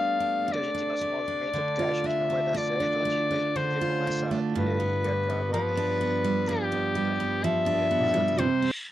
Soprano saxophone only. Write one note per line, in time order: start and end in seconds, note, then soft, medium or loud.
0.00 0.54 F5 medium
0.53 2.08 D5 medium
2.07 2.59 E5 medium
2.57 3.58 D5 medium
3.56 4.29 C5 medium
4.57 5.49 B4 medium
5.53 6.50 B4 medium
6.48 7.45 G4 medium
7.44 8.40 E5 medium
8.39 8.71 C5 medium